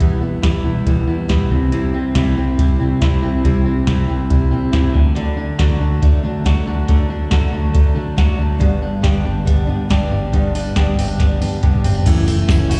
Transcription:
Already playing: clean electric guitar E3 G3 B3 E4
0.00 fingered electric bass E1, clean electric guitar E2, steel-string acoustic guitar E3 G3 B3 E4, kick, closed hi-hat
0.21 steel-string acoustic guitar G3 B3 E4
0.42 fingered electric bass E1, steel-string acoustic guitar E3 G3 B3 E4, kick, snare, closed hi-hat
0.64 fingered electric bass E1, steel-string acoustic guitar G3 B3 E4
0.86 fingered electric bass E1, steel-string acoustic guitar E3 G3 B3 E4, kick, closed hi-hat
1.07 fingered electric bass E2, steel-string acoustic guitar G3 B3 E4
1.28 fingered electric bass E1, steel-string acoustic guitar E3 G3 B3 E4, kick, snare, closed hi-hat
1.51 fingered electric bass C2, clean electric guitar C3, steel-string acoustic guitar G3 C4 E4, kick
1.72 steel-string acoustic guitar C3 G3 C4 E4, closed hi-hat
1.93 steel-string acoustic guitar G3 C4 E4
2.15 fingered electric bass C2, steel-string acoustic guitar C3 G3 C4 E4, kick, snare, closed hi-hat
2.36 fingered electric bass C2, steel-string acoustic guitar G3 C4 E4
2.57 fingered electric bass C2, steel-string acoustic guitar C3 G3 C4 E4, kick, closed hi-hat
2.80 fingered electric bass C3, steel-string acoustic guitar G3 C4 E4
3.01 fingered electric bass C2, steel-string acoustic guitar C3 G3 C4 E4, kick, snare, closed hi-hat
3.22 fingered electric bass C2, steel-string acoustic guitar G3 C4 E4
3.44 fingered electric bass C2, steel-string acoustic guitar C3 G3 C4 E4, kick, closed hi-hat
3.66 steel-string acoustic guitar G3 C4 E4
3.86 fingered electric bass C2, steel-string acoustic guitar C3 G3 C4 E4, kick, snare, closed hi-hat
4.08 fingered electric bass C2, steel-string acoustic guitar G3 C4 E4
4.30 fingered electric bass C2, steel-string acoustic guitar C3 G3 C4 E4, kick, closed hi-hat
4.51 fingered electric bass C3, steel-string acoustic guitar G3 C4 E4
4.72 fingered electric bass C2, steel-string acoustic guitar C3 G3 C4 E4, kick, snare, closed hi-hat
4.94 fingered electric bass D2, clean electric guitar D3, steel-string acoustic guitar F#3 A3 D4, kick
5.15 steel-string acoustic guitar D3 F#3 A3 D4, closed hi-hat
5.38 steel-string acoustic guitar F#3 A3 D4
5.59 fingered electric bass D2, steel-string acoustic guitar D3 F#3 A3 D4, clean electric guitar F#4, kick, snare, closed hi-hat
5.80 fingered electric bass D2, steel-string acoustic guitar F#3 A3 D4
6.02 fingered electric bass D2, steel-string acoustic guitar D3 F#3 A3 D4, kick, closed hi-hat
6.23 fingered electric bass D3, steel-string acoustic guitar F#3 A3 D4
6.44 fingered electric bass D2, steel-string acoustic guitar D3 F#3 A3 D4, clean electric guitar F#4, kick, snare, closed hi-hat
6.66 fingered electric bass D2, steel-string acoustic guitar F#3 A3 D4
6.88 fingered electric bass D2, steel-string acoustic guitar D3 F#3 A3 D4, kick, closed hi-hat
7.08 steel-string acoustic guitar F#3 A3 D4
7.31 fingered electric bass D2, steel-string acoustic guitar D3 F#3 A3 D4, clean electric guitar F#4, kick, snare, closed hi-hat
7.52 fingered electric bass D2, steel-string acoustic guitar F#3 A3 D4
7.74 fingered electric bass D2, steel-string acoustic guitar D3 F#3 A3 D4, kick, closed hi-hat
7.95 fingered electric bass D3, steel-string acoustic guitar F#3 A3 D4
8.16 fingered electric bass D2, steel-string acoustic guitar D3 F#3 A3 D4, clean electric guitar F#4, kick, snare, closed hi-hat
8.38 fingered electric bass D2, steel-string acoustic guitar F#3 A3 D4
8.59 fingered electric bass G1, steel-string acoustic guitar G2 D3 G3 B3 D4, kick, closed hi-hat
8.82 steel-string acoustic guitar G3 B3 D4
9.02 fingered electric bass G1, steel-string acoustic guitar G2 D3 G3 B3 D4, clean electric guitar G4, kick, snare, closed hi-hat
9.24 fingered electric bass G1, steel-string acoustic guitar G3 B3 D4
9.45 fingered electric bass G1, steel-string acoustic guitar D3 G3 B3 D4, kick, closed hi-hat
9.67 fingered electric bass G2, steel-string acoustic guitar G3 B3 D4
9.89 fingered electric bass G1, steel-string acoustic guitar G2 D3 G3 B3 D4, clean electric guitar G4, kick, snare, closed hi-hat
10.11 fingered electric bass G1, steel-string acoustic guitar G3 B3 D4
10.32 fingered electric bass G1, steel-string acoustic guitar G2 D3 G3 B3 D4, kick, closed hi-hat
10.54 steel-string acoustic guitar G3 B3 D4, open hi-hat
10.76 fingered electric bass G1, steel-string acoustic guitar G2 D3 G3 B3 D4, clean electric guitar G4, kick, snare, closed hi-hat
10.97 fingered electric bass G1, steel-string acoustic guitar G3 B3 D4, clean electric guitar C4, open hi-hat
11.08 clean electric guitar D4
11.20 fingered electric bass G1, steel-string acoustic guitar D3 G3 B3 D4, kick, snare, closed hi-hat
11.41 fingered electric bass G2, steel-string acoustic guitar G3 B3 D4, open hi-hat, high tom
11.63 fingered electric bass G1, steel-string acoustic guitar G2 D3 G3 B3 D4, clean electric guitar G4, kick, closed hi-hat, mid tom
11.74 mid tom
11.84 fingered electric bass G1, steel-string acoustic guitar G3 B3 D4, clean electric guitar C4, floor tom, open hi-hat
11.95 clean electric guitar D4, floor tom
12.06 fingered electric bass F#1, steel-string acoustic guitar F#2 C#3 E3 A3 E4, kick, crash, ride, tambourine
12.27 steel-string acoustic guitar E3 A3 E4, open hi-hat
12.48 fingered electric bass F#1, steel-string acoustic guitar C#3 E3 A3 E4, clean electric guitar B3, kick, snare, ride, tambourine
12.59 clean electric guitar C#4
12.70 fingered electric bass F#1, steel-string acoustic guitar E3 A3 E4, clean electric guitar F#4, open hi-hat, tambourine

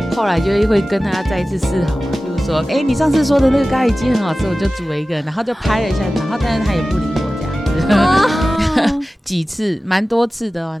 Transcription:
Already playing: tine electric piano C4 D4 F4 A4 A#4, oboe F5
0.00 clean electric guitar F3 C4 D4 A4, snare
0.12 muted clean electric guitar stroke, snare, closed hi-hat
0.25 muted clean electric guitar stroke, snare
0.37 fretless electric bass C2, clean electric guitar F3 C4 D4 A4, oboe F5, kick, open hi-hat
0.50 clean electric guitar F3 C4 D4 A4
0.62 muted clean electric guitar stroke, kick, closed hi-hat
0.75 fretless electric bass D2, clean electric guitar F3 C4 D4 A4, snare
0.87 muted clean electric guitar stroke, closed hi-hat
1.00 fretless electric bass D#2, oboe A5, muted clean electric guitar stroke
1.12 oboe A5, muted clean electric guitar stroke, snare, closed hi-hat
1.25 clean electric guitar F3 C4 D4 A4, kick
1.38 fretless electric bass C#2, muted clean electric guitar stroke, closed hi-hat
1.51 muted clean electric guitar stroke
1.62 fretless electric bass C2, tine electric piano G3 C4 C#4 E4 A#4, clean electric guitar G3 C#4 E4 A#4, string machine C5 E5 A#5 C#6, kick, closed hi-hat
1.76 muted clean electric guitar stroke
1.88 fretless electric bass C2, muted clean electric guitar stroke, kick, closed hi-hat
2.01 clean electric guitar G3 C#4 E4 A#4, snare
2.13 muted clean electric guitar stroke, snare, closed hi-hat
2.26 muted clean electric guitar stroke
2.38 fretless electric bass C#2, clean electric guitar G3 C#4 E4 C5, kick, open hi-hat
2.51 clean electric guitar G3 C#4 E4 A#4
2.63 muted clean electric guitar stroke, closed hi-hat
2.75 clean electric guitar G3 C#4 E4 C5
2.88 fretless electric bass C2, tine electric piano C#4 A#4, muted clean electric guitar stroke, closed hi-hat
3.01 muted clean electric guitar stroke
3.13 fretless electric bass C#2, clean electric guitar G3 C#4 E4 A#4, tine electric piano E4 C#5, snare, closed hi-hat
3.26 muted clean electric guitar stroke, snare
3.38 fretless electric bass F1, tine electric piano G3 C4 D#4 F4 A4, string machine A4 F5 G5 D#6, oboe A4, muted clean electric guitar stroke, kick, closed hi-hat
3.51 clean electric guitar G3 C4 D#4 A4
3.64 fretless electric bass F1, clean electric guitar G3 C4 D#4 A4, closed hi-hat
3.77 muted clean electric guitar stroke
3.89 oboe C5, muted clean electric guitar stroke, kick, closed hi-hat
4.01 fretless electric bass G1, clean electric guitar G3 C4 D#4 A4
4.14 snare, closed hi-hat
4.27 muted clean electric guitar stroke, snare
4.39 fretless electric bass A1, clean electric guitar G3 C4 D#4 A4, kick, open hi-hat
4.52 clean electric guitar G3 C4 D#4 A4
4.65 kick, crash
5.64 fretless electric bass C2, string machine D#3 C4 G4 A4 D5, clean electric guitar D#3 A3 D4 G4, tine electric piano A3 D4 D#4 G4 C5, kick, crash
5.78 muted clean electric guitar stroke
5.90 fretless electric bass C2, oboe D#5, muted clean electric guitar stroke, kick, closed hi-hat
6.03 clean electric guitar D#3 A3 D4 G4, closed hi-hat
6.16 oboe D5, snare
6.28 muted clean electric guitar stroke, closed hi-hat
6.40 fretless electric bass D2, clean electric guitar D#3 A3 D4 A4, oboe C5, kick, open hi-hat
6.53 clean electric guitar D#3 A3 D4 G4, closed hi-hat
6.66 fretless electric bass D#2, oboe D#5, muted clean electric guitar stroke, kick, closed hi-hat
6.78 clean electric guitar D#3 A3 D4 A4, closed hi-hat
6.91 fretless electric bass D2, oboe E5, muted clean electric guitar stroke, kick, closed hi-hat
7.04 muted clean electric guitar stroke, closed hi-hat
7.15 fretless electric bass C2, string machine D3 A#3 E4, tine electric piano A#3 D4 E4 A4 C5, clean electric guitar A#3 D4 E4 A4, snare
7.29 muted clean electric guitar stroke, closed hi-hat
7.41 fretless electric bass F#1, oboe E5, muted clean electric guitar stroke, closed hi-hat
7.54 clean electric guitar A#3 D4 E4 A4, oboe F5, closed hi-hat
7.65 fretless electric bass F1, string machine D#3 G3 F4, clean electric guitar G3 C4 D#4 A#4, tine electric piano A#3 D#4 F4 G4 C5, kick, closed hi-hat
7.79 muted clean electric guitar stroke, closed hi-hat
7.91 fretless electric bass F1, oboe G5, muted clean electric guitar stroke, closed hi-hat
8.04 clean electric guitar G3 C4 D#4 A#4, closed hi-hat
8.17 muted clean electric guitar stroke, snare
8.29 muted clean electric guitar stroke, snare, closed hi-hat
8.41 fretless electric bass G1, clean electric guitar G3 C4 D#4 A#4, oboe D#5, kick, open hi-hat

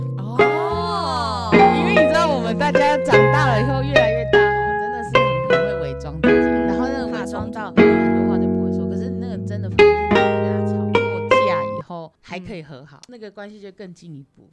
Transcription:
Already playing: upright bass C3, hollow-body jazz guitar E3 A#3 C#4 C5
0.39 hollow-body jazz guitar G#4 F5
0.71 upright bass F2
1.52 hollow-body jazz guitar F3 A#3 D#4 G#4
1.59 hollow-body jazz guitar G5
1.96 hollow-body jazz guitar D#5
2.75 hollow-body jazz guitar C5
3.08 upright bass C2
3.13 hollow-body jazz guitar G#4 C5
3.96 hollow-body jazz guitar D#5
4.33 hollow-body jazz guitar G#4
4.66 upright bass D#2
5.06 upright bass C2
5.15 hollow-body jazz guitar C5
5.44 upright bass C#2
5.50 hollow-body jazz guitar B4 E5
6.24 hollow-body jazz guitar B3 E4
6.28 hollow-body jazz guitar G#4
7.00 upright bass E2
7.38 upright bass G2
7.76 upright bass F#2, hollow-body jazz guitar F#3 A#3 E4 G#4
9.33 upright bass G#2
9.71 upright bass D#2
9.79 hollow-body jazz guitar G#4
10.10 upright bass G#2, hollow-body jazz guitar G#3 F4
10.15 hollow-body jazz guitar G4 A#4
10.95 hollow-body jazz guitar A#4
11.31 hollow-body jazz guitar C5

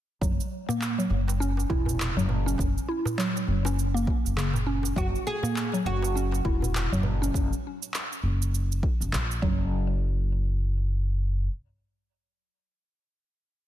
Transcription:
0.21 upright bass F#1, synth pluck F#3, kick, shaker
0.40 shaker
0.69 synth pluck A#3, darbuka dum, shaker
0.81 clap, shaker
0.98 synth pluck F#3, darbuka ka, shaker
1.10 upright bass F#1, darbuka tek
1.28 darbuka ka, darbuka tek, shaker
1.40 synth pluck C#4, shaker
1.57 darbuka tek, shaker
1.70 upright bass E1, synth pluck E4, kick, darbuka ka
1.86 darbuka dum, shaker
1.99 clap, darbuka ka, shaker
2.16 upright bass F#1, synth pluck F#3, shaker
2.29 darbuka ka, darbuka dum
2.46 synth pluck C#4, shaker
2.58 upright bass F#1, kick, darbuka tek, shaker
2.78 shaker
2.88 synth pluck E4
3.05 darbuka dum, shaker
3.18 synth pluck F#3, clap, shaker
3.36 darbuka ka, shaker
3.47 upright bass F#1, darbuka tek
3.65 synth pluck C#4, darbuka ka, darbuka tek, shaker
3.79 shaker
3.94 synth pluck A#3, shaker
4.07 kick
4.25 upright bass F#1, shaker
4.37 synth pluck C#3, clap, shaker
4.54 darbuka ka, darbuka dum, shaker
4.67 synth pluck C#4
4.83 darbuka ka, shaker
4.96 upright bass F#1, synth pluck F#3, oud F#4, kick, shaker
5.15 shaker
5.27 oud G#4
5.43 synth pluck A#3, darbuka dum, shaker
5.56 clap, shaker
5.72 synth pluck F#3, darbuka ka, shaker
5.85 upright bass F#1, oud F#4, darbuka tek
6.02 darbuka ka, darbuka tek, shaker
6.16 synth pluck C#4, shaker
6.32 darbuka tek, shaker
6.45 upright bass E1, synth pluck E4, kick, darbuka ka
6.62 darbuka dum, shaker
6.74 clap, darbuka ka, shaker
6.92 upright bass F#1, synth pluck F#3, shaker
7.03 darbuka ka, darbuka dum
7.22 synth pluck C#4, shaker
7.34 upright bass F#1, kick, shaker
7.53 shaker
7.83 shaker
7.94 clap, shaker
8.13 shaker
8.23 upright bass F#1
8.42 shaker
8.55 shaker
8.72 shaker
8.83 kick
9.00 upright bass F#1, shaker
9.13 upright bass A#1, clap, shaker
9.31 shaker
9.42 upright bass F#1, synth pluck F#3, kick

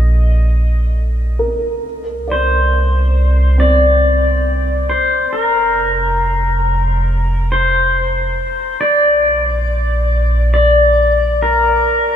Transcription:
Already playing: analog synth bass A#1, pedal steel guitar D#5
1.39 felt piano A#4
1.83 analog synth bass C2
2.28 pedal steel guitar C5, felt piano D5
3.58 felt piano C4, pedal steel guitar D5
4.90 pedal steel guitar C5
5.33 analog synth bass F1, pedal steel guitar A#4
7.52 pedal steel guitar C5
8.79 analog synth bass A#1, synth texture D5 D6, pedal steel guitar D5
10.54 pedal steel guitar D5
11.43 pedal steel guitar A#4

